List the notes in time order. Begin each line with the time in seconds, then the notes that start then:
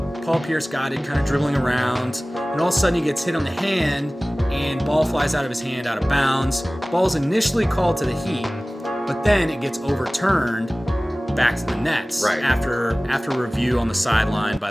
Already playing: A#3 F4 F#4 G#4 C#5
0.15 clap, closed hi-hat
0.34 snare
0.97 snare
1.13 G#1 A#3 D#4 F#4 G#4 C#5, kick, closed hi-hat, crash, tambourine
1.37 tambourine
1.55 F#1, closed hi-hat
1.77 G#2, closed hi-hat, tambourine
1.95 G#2, clap, closed hi-hat, tambourine
2.19 tambourine
2.34 A#3 C#4 F4 G#4 C#5, closed hi-hat
2.59 closed hi-hat, tambourine
2.77 A#1, kick, closed hi-hat, tambourine
2.99 tambourine
3.18 closed hi-hat
3.39 F2, closed hi-hat, tambourine
3.58 clap, closed hi-hat, tambourine
3.80 C#2, tambourine
3.99 closed hi-hat
4.21 A#1, closed hi-hat, tambourine
4.38 D#2 A#3 D#4 F4 F#4 C#5, kick, closed hi-hat, tambourine
4.62 tambourine
4.80 C#2, closed hi-hat
5.02 A#1, closed hi-hat, tambourine
5.20 A#1, clap, closed hi-hat, tambourine
5.43 tambourine
5.61 closed hi-hat
5.83 closed hi-hat, tambourine
6.00 F#1 A#3 F4 F#4 G#4 C#5, kick, closed hi-hat, tambourine
6.24 tambourine
6.42 kick, closed hi-hat
6.64 D#2, closed hi-hat, tambourine
6.83 clap, closed hi-hat, tambourine
7.05 A#1, tambourine
7.23 closed hi-hat
7.45 F#1, closed hi-hat, tambourine
7.62 G#1 A#3 D#4 F#4 G#4 C#5, kick, closed hi-hat, tambourine
7.86 tambourine
8.04 F#1, closed hi-hat
8.26 G#2, closed hi-hat, tambourine
8.45 G#2, clap, closed hi-hat, tambourine
8.67 tambourine
8.84 A#3 C#4 F4 G#4 C#5, closed hi-hat
9.08 closed hi-hat, tambourine
9.26 A#1, kick, closed hi-hat, tambourine
9.48 tambourine
9.66 closed hi-hat
9.88 F2, closed hi-hat, tambourine
10.07 clap, closed hi-hat, tambourine
10.29 C#2, tambourine
10.47 closed hi-hat
10.69 A#1, closed hi-hat, tambourine
10.86 D#2 A#3 D#4 F4 F#4 C#5, kick, closed hi-hat, tambourine
11.10 tambourine
11.28 C#2, closed hi-hat
11.51 A#1, closed hi-hat, tambourine
11.69 A#1, clap, closed hi-hat, tambourine
11.91 tambourine
12.09 closed hi-hat
12.32 closed hi-hat, tambourine
12.48 F#1 A#3 F4 F#4 G#4 C#5, kick, closed hi-hat, tambourine
12.72 tambourine
12.90 F#1, kick, closed hi-hat
13.13 closed hi-hat, tambourine
13.31 clap, closed hi-hat, tambourine
13.53 C#2, closed hi-hat, tambourine
13.71 F#2, kick, closed hi-hat
13.94 closed hi-hat, tambourine
14.10 G#1 A#3 D#4 F#4 G#4 C#5, kick, closed hi-hat, tambourine
14.34 tambourine
14.53 F#1, closed hi-hat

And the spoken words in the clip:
Paul Pierce got it, kind of dribbling around, and all of a sudden he gets hit on the hand, and ball flies out of his hand out of bounds. Ball is initially called to the Heat, but then it gets overturned back to the Nets Right. after after review on the sideline by